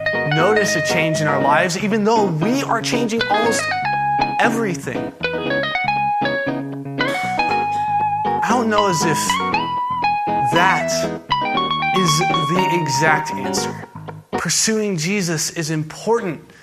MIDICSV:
0, 0, Header, 1, 6, 480
1, 0, Start_track
1, 0, Key_signature, 5, "minor"
1, 0, Tempo, 506757
1, 1335, Time_signature, 4, 2, 24, 8
1, 13648, End_track
2, 0, Start_track
2, 0, Title_t, "Lead electric guitar"
2, 0, Program_c, 0, 29
2, 59, Note_on_c, 0, 75, 82
2, 274, Note_off_c, 0, 75, 0
2, 298, Note_on_c, 0, 78, 86
2, 513, Note_off_c, 0, 78, 0
2, 535, Note_on_c, 0, 75, 98
2, 628, Note_off_c, 0, 75, 0
2, 646, Note_on_c, 0, 75, 85
2, 1562, Note_off_c, 0, 75, 0
2, 3039, Note_on_c, 0, 71, 103
2, 3149, Note_off_c, 0, 71, 0
2, 3164, Note_on_c, 0, 68, 104
2, 3262, Note_off_c, 0, 68, 0
2, 3277, Note_on_c, 0, 73, 88
2, 3400, Note_off_c, 0, 73, 0
2, 3400, Note_on_c, 0, 75, 91
2, 3517, Note_off_c, 0, 75, 0
2, 3517, Note_on_c, 0, 78, 101
2, 3646, Note_off_c, 0, 78, 0
2, 3646, Note_on_c, 0, 80, 91
2, 3976, Note_off_c, 0, 80, 0
2, 3993, Note_on_c, 0, 80, 106
2, 4216, Note_off_c, 0, 80, 0
2, 4967, Note_on_c, 0, 71, 94
2, 5096, Note_off_c, 0, 71, 0
2, 5096, Note_on_c, 0, 68, 95
2, 5188, Note_off_c, 0, 68, 0
2, 5212, Note_on_c, 0, 73, 82
2, 5335, Note_off_c, 0, 73, 0
2, 5335, Note_on_c, 0, 75, 95
2, 5427, Note_off_c, 0, 75, 0
2, 5446, Note_on_c, 0, 78, 90
2, 5553, Note_off_c, 0, 78, 0
2, 5569, Note_on_c, 0, 80, 93
2, 5897, Note_off_c, 0, 80, 0
2, 5921, Note_on_c, 0, 73, 116
2, 6140, Note_off_c, 0, 73, 0
2, 6636, Note_on_c, 0, 73, 98
2, 6748, Note_off_c, 0, 73, 0
2, 6767, Note_on_c, 0, 78, 77
2, 6986, Note_off_c, 0, 78, 0
2, 7002, Note_on_c, 0, 80, 99
2, 7100, Note_off_c, 0, 80, 0
2, 7111, Note_on_c, 0, 80, 96
2, 8033, Note_off_c, 0, 80, 0
2, 8317, Note_on_c, 0, 83, 82
2, 8771, Note_off_c, 0, 83, 0
2, 8805, Note_on_c, 0, 85, 89
2, 9022, Note_off_c, 0, 85, 0
2, 9036, Note_on_c, 0, 83, 116
2, 9490, Note_off_c, 0, 83, 0
2, 9509, Note_on_c, 0, 80, 93
2, 9967, Note_off_c, 0, 80, 0
2, 10001, Note_on_c, 0, 83, 86
2, 10110, Note_off_c, 0, 83, 0
2, 10131, Note_on_c, 0, 78, 78
2, 10233, Note_off_c, 0, 78, 0
2, 10233, Note_on_c, 0, 76, 88
2, 10456, Note_off_c, 0, 76, 0
2, 10721, Note_on_c, 0, 83, 114
2, 10830, Note_off_c, 0, 83, 0
2, 10847, Note_on_c, 0, 79, 95
2, 10943, Note_off_c, 0, 79, 0
2, 10960, Note_on_c, 0, 85, 93
2, 11069, Note_off_c, 0, 85, 0
2, 11087, Note_on_c, 0, 85, 98
2, 11184, Note_off_c, 0, 85, 0
2, 11199, Note_on_c, 0, 79, 91
2, 11309, Note_off_c, 0, 79, 0
2, 11326, Note_on_c, 0, 85, 85
2, 11423, Note_off_c, 0, 85, 0
2, 11444, Note_on_c, 0, 85, 92
2, 11552, Note_off_c, 0, 85, 0
2, 11565, Note_on_c, 0, 79, 80
2, 11663, Note_off_c, 0, 79, 0
2, 11687, Note_on_c, 0, 85, 102
2, 11903, Note_off_c, 0, 85, 0
2, 11923, Note_on_c, 0, 82, 105
2, 13310, Note_off_c, 0, 82, 0
2, 13648, End_track
3, 0, Start_track
3, 0, Title_t, "Clean electric guitar"
3, 0, Program_c, 1, 27
3, 125, Note_on_c, 1, 56, 53
3, 134, Note_on_c, 1, 59, 50
3, 139, Note_on_c, 1, 66, 57
3, 144, Note_on_c, 1, 70, 65
3, 245, Note_off_c, 1, 70, 0
3, 254, Note_off_c, 1, 66, 0
3, 257, Note_off_c, 1, 56, 0
3, 259, Note_off_c, 1, 59, 0
3, 368, Note_on_c, 1, 56, 76
3, 375, Note_on_c, 1, 59, 79
3, 380, Note_on_c, 1, 66, 83
3, 383, Note_on_c, 1, 70, 82
3, 483, Note_off_c, 1, 70, 0
3, 490, Note_off_c, 1, 66, 0
3, 492, Note_off_c, 1, 59, 0
3, 498, Note_off_c, 1, 56, 0
3, 846, Note_on_c, 1, 56, 59
3, 854, Note_on_c, 1, 59, 64
3, 859, Note_on_c, 1, 66, 63
3, 865, Note_on_c, 1, 70, 68
3, 963, Note_off_c, 1, 70, 0
3, 972, Note_off_c, 1, 66, 0
3, 974, Note_off_c, 1, 59, 0
3, 977, Note_off_c, 1, 56, 0
3, 1217, Note_on_c, 1, 70, 55
3, 1229, Note_on_c, 1, 66, 52
3, 1236, Note_on_c, 1, 59, 49
3, 1326, Note_off_c, 1, 59, 0
3, 1328, Note_on_c, 1, 49, 76
3, 1332, Note_off_c, 1, 70, 0
3, 1333, Note_on_c, 1, 52, 80
3, 1338, Note_off_c, 1, 66, 0
3, 1338, Note_on_c, 1, 59, 79
3, 1342, Note_on_c, 1, 63, 81
3, 1448, Note_off_c, 1, 63, 0
3, 1454, Note_off_c, 1, 59, 0
3, 1458, Note_off_c, 1, 49, 0
3, 1461, Note_off_c, 1, 52, 0
3, 2044, Note_on_c, 1, 49, 64
3, 2053, Note_on_c, 1, 52, 73
3, 2063, Note_on_c, 1, 59, 66
3, 2068, Note_on_c, 1, 63, 70
3, 2163, Note_off_c, 1, 63, 0
3, 2171, Note_off_c, 1, 59, 0
3, 2173, Note_off_c, 1, 52, 0
3, 2176, Note_off_c, 1, 49, 0
3, 2287, Note_on_c, 1, 49, 96
3, 2292, Note_on_c, 1, 52, 107
3, 2296, Note_on_c, 1, 59, 86
3, 2300, Note_on_c, 1, 63, 99
3, 2404, Note_off_c, 1, 63, 0
3, 2412, Note_off_c, 1, 59, 0
3, 2415, Note_off_c, 1, 52, 0
3, 2417, Note_off_c, 1, 49, 0
3, 2769, Note_on_c, 1, 49, 75
3, 2775, Note_on_c, 1, 52, 78
3, 2781, Note_on_c, 1, 59, 77
3, 2789, Note_on_c, 1, 63, 81
3, 2887, Note_off_c, 1, 63, 0
3, 2893, Note_off_c, 1, 59, 0
3, 2896, Note_off_c, 1, 52, 0
3, 2898, Note_off_c, 1, 49, 0
3, 3131, Note_on_c, 1, 63, 61
3, 3144, Note_on_c, 1, 59, 49
3, 3153, Note_on_c, 1, 52, 40
3, 3240, Note_off_c, 1, 52, 0
3, 3245, Note_off_c, 1, 59, 0
3, 3248, Note_on_c, 1, 49, 70
3, 3249, Note_off_c, 1, 63, 0
3, 3252, Note_on_c, 1, 52, 61
3, 3256, Note_on_c, 1, 59, 79
3, 3260, Note_on_c, 1, 63, 69
3, 3366, Note_off_c, 1, 63, 0
3, 3369, Note_off_c, 1, 59, 0
3, 3375, Note_off_c, 1, 52, 0
3, 3377, Note_off_c, 1, 49, 0
3, 3966, Note_on_c, 1, 49, 57
3, 3976, Note_on_c, 1, 52, 59
3, 3980, Note_on_c, 1, 59, 60
3, 3985, Note_on_c, 1, 63, 60
3, 4079, Note_off_c, 1, 63, 0
3, 4087, Note_off_c, 1, 59, 0
3, 4090, Note_off_c, 1, 52, 0
3, 4096, Note_off_c, 1, 49, 0
3, 4204, Note_on_c, 1, 49, 82
3, 4209, Note_on_c, 1, 52, 81
3, 4215, Note_on_c, 1, 59, 90
3, 4217, Note_on_c, 1, 63, 87
3, 4325, Note_off_c, 1, 63, 0
3, 4333, Note_off_c, 1, 59, 0
3, 4334, Note_off_c, 1, 52, 0
3, 4336, Note_off_c, 1, 49, 0
3, 4686, Note_on_c, 1, 49, 74
3, 4693, Note_on_c, 1, 52, 74
3, 4700, Note_on_c, 1, 59, 85
3, 4706, Note_on_c, 1, 63, 78
3, 4808, Note_off_c, 1, 63, 0
3, 4813, Note_off_c, 1, 59, 0
3, 4816, Note_off_c, 1, 49, 0
3, 4820, Note_off_c, 1, 52, 0
3, 5052, Note_on_c, 1, 63, 51
3, 5062, Note_on_c, 1, 59, 49
3, 5070, Note_on_c, 1, 52, 47
3, 5159, Note_off_c, 1, 52, 0
3, 5163, Note_off_c, 1, 59, 0
3, 5167, Note_on_c, 1, 49, 84
3, 5169, Note_off_c, 1, 63, 0
3, 5171, Note_on_c, 1, 52, 79
3, 5174, Note_on_c, 1, 59, 70
3, 5179, Note_on_c, 1, 63, 81
3, 5286, Note_off_c, 1, 63, 0
3, 5290, Note_off_c, 1, 59, 0
3, 5294, Note_off_c, 1, 52, 0
3, 5297, Note_off_c, 1, 49, 0
3, 5887, Note_on_c, 1, 49, 65
3, 5894, Note_on_c, 1, 52, 64
3, 5900, Note_on_c, 1, 59, 64
3, 5906, Note_on_c, 1, 63, 57
3, 6006, Note_off_c, 1, 63, 0
3, 6008, Note_off_c, 1, 59, 0
3, 6014, Note_off_c, 1, 52, 0
3, 6017, Note_off_c, 1, 49, 0
3, 6127, Note_on_c, 1, 49, 74
3, 6134, Note_on_c, 1, 52, 82
3, 6140, Note_on_c, 1, 59, 86
3, 6142, Note_on_c, 1, 63, 85
3, 6242, Note_off_c, 1, 63, 0
3, 6248, Note_off_c, 1, 59, 0
3, 6253, Note_off_c, 1, 52, 0
3, 6256, Note_off_c, 1, 49, 0
3, 6612, Note_on_c, 1, 49, 63
3, 6620, Note_on_c, 1, 52, 78
3, 6626, Note_on_c, 1, 59, 66
3, 6631, Note_on_c, 1, 63, 70
3, 6736, Note_off_c, 1, 63, 0
3, 6739, Note_off_c, 1, 49, 0
3, 6740, Note_off_c, 1, 59, 0
3, 6743, Note_off_c, 1, 52, 0
3, 6987, Note_on_c, 1, 63, 55
3, 6995, Note_on_c, 1, 59, 54
3, 7005, Note_on_c, 1, 52, 47
3, 7093, Note_off_c, 1, 52, 0
3, 7093, Note_off_c, 1, 59, 0
3, 7096, Note_off_c, 1, 63, 0
3, 7097, Note_on_c, 1, 56, 71
3, 7104, Note_on_c, 1, 59, 71
3, 7107, Note_on_c, 1, 66, 74
3, 7114, Note_on_c, 1, 70, 74
3, 7217, Note_off_c, 1, 70, 0
3, 7221, Note_off_c, 1, 56, 0
3, 7222, Note_off_c, 1, 66, 0
3, 7225, Note_off_c, 1, 59, 0
3, 7813, Note_on_c, 1, 56, 60
3, 7822, Note_on_c, 1, 59, 63
3, 7828, Note_on_c, 1, 66, 77
3, 7832, Note_on_c, 1, 70, 72
3, 7933, Note_off_c, 1, 70, 0
3, 7937, Note_off_c, 1, 66, 0
3, 7939, Note_off_c, 1, 56, 0
3, 7944, Note_off_c, 1, 59, 0
3, 8049, Note_on_c, 1, 56, 97
3, 8055, Note_on_c, 1, 59, 100
3, 8057, Note_on_c, 1, 66, 105
3, 8063, Note_on_c, 1, 70, 96
3, 8166, Note_off_c, 1, 70, 0
3, 8174, Note_off_c, 1, 66, 0
3, 8177, Note_off_c, 1, 56, 0
3, 8178, Note_off_c, 1, 59, 0
3, 8531, Note_on_c, 1, 56, 63
3, 8539, Note_on_c, 1, 59, 66
3, 8546, Note_on_c, 1, 66, 70
3, 8549, Note_on_c, 1, 70, 69
3, 8649, Note_off_c, 1, 70, 0
3, 8656, Note_off_c, 1, 66, 0
3, 8659, Note_off_c, 1, 56, 0
3, 8660, Note_off_c, 1, 59, 0
3, 8902, Note_on_c, 1, 70, 58
3, 8913, Note_on_c, 1, 66, 47
3, 8922, Note_on_c, 1, 59, 43
3, 9011, Note_off_c, 1, 59, 0
3, 9011, Note_on_c, 1, 52, 59
3, 9014, Note_off_c, 1, 70, 0
3, 9017, Note_on_c, 1, 56, 68
3, 9019, Note_off_c, 1, 66, 0
3, 9023, Note_on_c, 1, 59, 69
3, 9025, Note_on_c, 1, 63, 65
3, 9129, Note_off_c, 1, 63, 0
3, 9134, Note_off_c, 1, 59, 0
3, 9138, Note_off_c, 1, 52, 0
3, 9138, Note_off_c, 1, 56, 0
3, 9727, Note_on_c, 1, 52, 49
3, 9737, Note_on_c, 1, 56, 61
3, 9742, Note_on_c, 1, 59, 56
3, 9749, Note_on_c, 1, 63, 70
3, 9845, Note_off_c, 1, 63, 0
3, 9849, Note_off_c, 1, 59, 0
3, 9853, Note_off_c, 1, 56, 0
3, 9857, Note_off_c, 1, 52, 0
3, 9964, Note_on_c, 1, 52, 87
3, 9972, Note_on_c, 1, 56, 90
3, 9974, Note_on_c, 1, 59, 92
3, 9981, Note_on_c, 1, 63, 89
3, 10081, Note_off_c, 1, 63, 0
3, 10085, Note_off_c, 1, 59, 0
3, 10091, Note_off_c, 1, 56, 0
3, 10095, Note_off_c, 1, 52, 0
3, 10449, Note_on_c, 1, 52, 59
3, 10456, Note_on_c, 1, 56, 70
3, 10461, Note_on_c, 1, 59, 76
3, 10467, Note_on_c, 1, 63, 71
3, 10566, Note_off_c, 1, 63, 0
3, 10574, Note_off_c, 1, 59, 0
3, 10577, Note_off_c, 1, 52, 0
3, 10578, Note_off_c, 1, 56, 0
3, 10812, Note_on_c, 1, 63, 59
3, 10824, Note_on_c, 1, 59, 48
3, 10831, Note_on_c, 1, 56, 43
3, 10928, Note_on_c, 1, 51, 65
3, 10929, Note_off_c, 1, 56, 0
3, 10929, Note_off_c, 1, 63, 0
3, 10932, Note_off_c, 1, 59, 0
3, 10932, Note_on_c, 1, 55, 73
3, 10935, Note_on_c, 1, 61, 63
3, 10941, Note_on_c, 1, 66, 69
3, 11046, Note_off_c, 1, 66, 0
3, 11051, Note_off_c, 1, 61, 0
3, 11056, Note_off_c, 1, 55, 0
3, 11057, Note_off_c, 1, 51, 0
3, 11646, Note_on_c, 1, 51, 56
3, 11652, Note_on_c, 1, 55, 59
3, 11659, Note_on_c, 1, 61, 68
3, 11665, Note_on_c, 1, 66, 61
3, 11769, Note_off_c, 1, 66, 0
3, 11776, Note_off_c, 1, 51, 0
3, 11776, Note_off_c, 1, 61, 0
3, 11779, Note_off_c, 1, 55, 0
3, 11886, Note_on_c, 1, 51, 77
3, 11892, Note_on_c, 1, 55, 77
3, 11898, Note_on_c, 1, 61, 99
3, 11900, Note_on_c, 1, 66, 91
3, 12006, Note_off_c, 1, 66, 0
3, 12012, Note_off_c, 1, 61, 0
3, 12016, Note_off_c, 1, 51, 0
3, 12019, Note_off_c, 1, 55, 0
3, 12368, Note_on_c, 1, 51, 63
3, 12377, Note_on_c, 1, 55, 60
3, 12384, Note_on_c, 1, 61, 63
3, 12389, Note_on_c, 1, 66, 71
3, 12486, Note_off_c, 1, 66, 0
3, 12492, Note_off_c, 1, 61, 0
3, 12497, Note_off_c, 1, 51, 0
3, 12497, Note_off_c, 1, 55, 0
3, 12732, Note_on_c, 1, 66, 53
3, 12746, Note_on_c, 1, 61, 56
3, 12754, Note_on_c, 1, 55, 53
3, 12843, Note_off_c, 1, 55, 0
3, 12847, Note_off_c, 1, 66, 0
3, 12847, Note_on_c, 1, 56, 82
3, 12850, Note_off_c, 1, 61, 0
3, 12854, Note_on_c, 1, 59, 78
3, 12858, Note_on_c, 1, 66, 80
3, 12861, Note_on_c, 1, 70, 87
3, 12971, Note_off_c, 1, 70, 0
3, 12977, Note_off_c, 1, 56, 0
3, 12977, Note_off_c, 1, 66, 0
3, 12980, Note_off_c, 1, 59, 0
3, 13573, Note_on_c, 1, 56, 63
3, 13584, Note_on_c, 1, 59, 76
3, 13589, Note_on_c, 1, 66, 81
3, 13595, Note_on_c, 1, 70, 86
3, 13648, Note_off_c, 1, 56, 0
3, 13648, Note_off_c, 1, 59, 0
3, 13648, Note_off_c, 1, 66, 0
3, 13648, Note_off_c, 1, 70, 0
3, 13648, End_track
4, 0, Start_track
4, 0, Title_t, "Picked electric bass"
4, 0, Program_c, 2, 34
4, 127, Note_on_c, 2, 32, 79
4, 240, Note_off_c, 2, 32, 0
4, 365, Note_on_c, 2, 44, 91
4, 688, Note_off_c, 2, 44, 0
4, 729, Note_on_c, 2, 30, 81
4, 943, Note_off_c, 2, 30, 0
4, 1090, Note_on_c, 2, 44, 86
4, 1335, Note_on_c, 2, 37, 82
4, 1349, Note_off_c, 2, 44, 0
4, 1544, Note_off_c, 2, 37, 0
4, 1702, Note_on_c, 2, 37, 102
4, 1910, Note_off_c, 2, 37, 0
4, 2052, Note_on_c, 2, 37, 73
4, 2163, Note_off_c, 2, 37, 0
4, 2289, Note_on_c, 2, 49, 104
4, 2610, Note_off_c, 2, 49, 0
4, 2659, Note_on_c, 2, 49, 96
4, 2868, Note_off_c, 2, 49, 0
4, 3011, Note_on_c, 2, 35, 74
4, 3123, Note_off_c, 2, 35, 0
4, 3254, Note_on_c, 2, 32, 89
4, 3573, Note_off_c, 2, 32, 0
4, 3621, Note_on_c, 2, 37, 88
4, 3928, Note_off_c, 2, 37, 0
4, 3970, Note_on_c, 2, 37, 91
4, 4082, Note_off_c, 2, 37, 0
4, 4208, Note_on_c, 2, 49, 101
4, 4529, Note_off_c, 2, 49, 0
4, 4578, Note_on_c, 2, 35, 91
4, 4787, Note_off_c, 2, 35, 0
4, 4933, Note_on_c, 2, 40, 80
4, 5164, Note_off_c, 2, 40, 0
4, 5164, Note_on_c, 2, 37, 92
4, 5376, Note_off_c, 2, 37, 0
4, 5535, Note_on_c, 2, 37, 102
4, 5745, Note_off_c, 2, 37, 0
4, 5884, Note_on_c, 2, 37, 74
4, 5998, Note_off_c, 2, 37, 0
4, 6123, Note_on_c, 2, 49, 94
4, 6446, Note_off_c, 2, 49, 0
4, 6491, Note_on_c, 2, 49, 87
4, 6703, Note_off_c, 2, 49, 0
4, 6851, Note_on_c, 2, 35, 89
4, 6962, Note_off_c, 2, 35, 0
4, 7087, Note_on_c, 2, 32, 93
4, 7409, Note_off_c, 2, 32, 0
4, 7462, Note_on_c, 2, 32, 93
4, 7768, Note_off_c, 2, 32, 0
4, 7818, Note_on_c, 2, 32, 81
4, 7926, Note_off_c, 2, 32, 0
4, 8052, Note_on_c, 2, 44, 92
4, 8371, Note_off_c, 2, 44, 0
4, 8425, Note_on_c, 2, 30, 82
4, 8521, Note_off_c, 2, 30, 0
4, 8530, Note_on_c, 2, 44, 84
4, 8747, Note_off_c, 2, 44, 0
4, 8772, Note_on_c, 2, 42, 85
4, 9004, Note_on_c, 2, 28, 84
4, 9018, Note_off_c, 2, 42, 0
4, 9216, Note_off_c, 2, 28, 0
4, 9381, Note_on_c, 2, 28, 108
4, 9589, Note_off_c, 2, 28, 0
4, 9732, Note_on_c, 2, 28, 79
4, 9843, Note_off_c, 2, 28, 0
4, 9976, Note_on_c, 2, 40, 108
4, 10293, Note_off_c, 2, 40, 0
4, 10336, Note_on_c, 2, 40, 101
4, 10546, Note_off_c, 2, 40, 0
4, 10695, Note_on_c, 2, 37, 90
4, 10804, Note_off_c, 2, 37, 0
4, 10929, Note_on_c, 2, 39, 93
4, 11250, Note_off_c, 2, 39, 0
4, 11299, Note_on_c, 2, 39, 89
4, 11607, Note_off_c, 2, 39, 0
4, 11651, Note_on_c, 2, 39, 83
4, 11762, Note_off_c, 2, 39, 0
4, 11893, Note_on_c, 2, 51, 97
4, 12212, Note_off_c, 2, 51, 0
4, 12262, Note_on_c, 2, 37, 95
4, 12470, Note_off_c, 2, 37, 0
4, 12618, Note_on_c, 2, 43, 86
4, 12854, Note_on_c, 2, 32, 103
4, 12868, Note_off_c, 2, 43, 0
4, 13062, Note_off_c, 2, 32, 0
4, 13215, Note_on_c, 2, 32, 101
4, 13426, Note_off_c, 2, 32, 0
4, 13571, Note_on_c, 2, 32, 82
4, 13648, Note_off_c, 2, 32, 0
4, 13648, End_track
5, 0, Start_track
5, 0, Title_t, "Muted clean electric guitar strokes"
5, 256, Note_on_c, 9, 29, 41
5, 351, Note_off_c, 9, 29, 0
5, 494, Note_on_c, 9, 29, 39
5, 589, Note_off_c, 9, 29, 0
5, 605, Note_on_c, 9, 29, 37
5, 700, Note_off_c, 9, 29, 0
5, 975, Note_on_c, 9, 29, 43
5, 1069, Note_off_c, 9, 29, 0
5, 1085, Note_on_c, 9, 29, 31
5, 1180, Note_off_c, 9, 29, 0
5, 1459, Note_on_c, 9, 29, 47
5, 1554, Note_off_c, 9, 29, 0
5, 1568, Note_on_c, 9, 29, 43
5, 1662, Note_off_c, 9, 29, 0
5, 1805, Note_on_c, 9, 29, 48
5, 1900, Note_off_c, 9, 29, 0
5, 2174, Note_on_c, 9, 29, 51
5, 2269, Note_off_c, 9, 29, 0
5, 2415, Note_on_c, 9, 29, 51
5, 2510, Note_off_c, 9, 29, 0
5, 2531, Note_on_c, 9, 29, 41
5, 2625, Note_off_c, 9, 29, 0
5, 2899, Note_on_c, 9, 29, 45
5, 2993, Note_off_c, 9, 29, 0
5, 3007, Note_on_c, 9, 29, 37
5, 3102, Note_off_c, 9, 29, 0
5, 3378, Note_on_c, 9, 29, 44
5, 3472, Note_off_c, 9, 29, 0
5, 3488, Note_on_c, 9, 29, 38
5, 3583, Note_off_c, 9, 29, 0
5, 3723, Note_on_c, 9, 29, 42
5, 3817, Note_off_c, 9, 29, 0
5, 4091, Note_on_c, 9, 29, 43
5, 4185, Note_off_c, 9, 29, 0
5, 4336, Note_on_c, 9, 29, 55
5, 4431, Note_off_c, 9, 29, 0
5, 4449, Note_on_c, 9, 29, 43
5, 4543, Note_off_c, 9, 29, 0
5, 4819, Note_on_c, 9, 29, 46
5, 4914, Note_off_c, 9, 29, 0
5, 4929, Note_on_c, 9, 29, 35
5, 5023, Note_off_c, 9, 29, 0
5, 5297, Note_on_c, 9, 29, 42
5, 5392, Note_off_c, 9, 29, 0
5, 5406, Note_on_c, 9, 29, 40
5, 5501, Note_off_c, 9, 29, 0
5, 5646, Note_on_c, 9, 29, 39
5, 5741, Note_off_c, 9, 29, 0
5, 6017, Note_on_c, 9, 29, 53
5, 6112, Note_off_c, 9, 29, 0
5, 6253, Note_on_c, 9, 29, 47
5, 6348, Note_off_c, 9, 29, 0
5, 6368, Note_on_c, 9, 29, 52
5, 6463, Note_off_c, 9, 29, 0
5, 6748, Note_on_c, 9, 29, 39
5, 6842, Note_off_c, 9, 29, 0
5, 6860, Note_on_c, 9, 29, 36
5, 6954, Note_off_c, 9, 29, 0
5, 7228, Note_on_c, 9, 29, 47
5, 7323, Note_off_c, 9, 29, 0
5, 7339, Note_on_c, 9, 29, 36
5, 7434, Note_off_c, 9, 29, 0
5, 7577, Note_on_c, 9, 29, 42
5, 7671, Note_off_c, 9, 29, 0
5, 7944, Note_on_c, 9, 29, 48
5, 8039, Note_off_c, 9, 29, 0
5, 8178, Note_on_c, 9, 29, 44
5, 8272, Note_off_c, 9, 29, 0
5, 8290, Note_on_c, 9, 29, 41
5, 8385, Note_off_c, 9, 29, 0
5, 8661, Note_on_c, 9, 29, 45
5, 8755, Note_off_c, 9, 29, 0
5, 8779, Note_on_c, 9, 29, 39
5, 8874, Note_off_c, 9, 29, 0
5, 9140, Note_on_c, 9, 29, 44
5, 9235, Note_off_c, 9, 29, 0
5, 9253, Note_on_c, 9, 29, 38
5, 9347, Note_off_c, 9, 29, 0
5, 9494, Note_on_c, 9, 29, 41
5, 9589, Note_off_c, 9, 29, 0
5, 10092, Note_on_c, 9, 29, 42
5, 10187, Note_off_c, 9, 29, 0
5, 10205, Note_on_c, 9, 29, 36
5, 10300, Note_off_c, 9, 29, 0
5, 10578, Note_on_c, 9, 29, 41
5, 10672, Note_off_c, 9, 29, 0
5, 10696, Note_on_c, 9, 29, 33
5, 10790, Note_off_c, 9, 29, 0
5, 11058, Note_on_c, 9, 29, 45
5, 11152, Note_off_c, 9, 29, 0
5, 11168, Note_on_c, 9, 29, 36
5, 11263, Note_off_c, 9, 29, 0
5, 11413, Note_on_c, 9, 29, 41
5, 11507, Note_off_c, 9, 29, 0
5, 11780, Note_on_c, 9, 29, 51
5, 11875, Note_off_c, 9, 29, 0
5, 12134, Note_on_c, 9, 29, 46
5, 12229, Note_off_c, 9, 29, 0
5, 12498, Note_on_c, 9, 29, 51
5, 12592, Note_off_c, 9, 29, 0
5, 12611, Note_on_c, 9, 29, 45
5, 12706, Note_off_c, 9, 29, 0
5, 13095, Note_on_c, 9, 29, 39
5, 13189, Note_off_c, 9, 29, 0
5, 13337, Note_on_c, 9, 29, 46
5, 13432, Note_off_c, 9, 29, 0
5, 13648, End_track
6, 0, Start_track
6, 0, Title_t, "Muted picked electric bass strokes"
6, 2183, Note_on_c, 9, 29, 34
6, 2277, Note_off_c, 9, 29, 0
6, 6014, Note_on_c, 9, 29, 34
6, 6109, Note_off_c, 9, 29, 0
6, 9860, Note_on_c, 9, 29, 34
6, 9955, Note_off_c, 9, 29, 0
6, 13648, End_track
0, 0, End_of_file